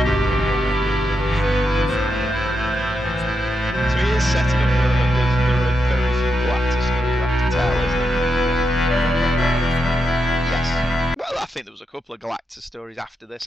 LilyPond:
<<
  \new Staff \with { instrumentName = "Pipe organ" } { \time 4/4 \key e \minor \tempo 4 = 65 g'4. b'8 c''2 | c''4 b'2~ b'8 r8 | b'4. d''8 e''2 | }
  \new Staff \with { instrumentName = "Pipe organ" } { \clef bass \time 4/4 \key e \minor << { g,16 e16 b16 e'8 e16 b16 e'16 a,16 a16 e'16 a8 e16 e'16 a16 | b,16 g16 e'16 g8 e16 e'16 g16 b,16 fis16 fis'16 dis'8 fis16 fis'16 dis'16 | e,16 e16 g16 e'8 e16 g16 e'16 b,16 e16 g16 e'8 e16 g16 e'16 | } \\ { g,,2 a,,2 | b,,2 b,,2 | e,,1 | } >> }
>>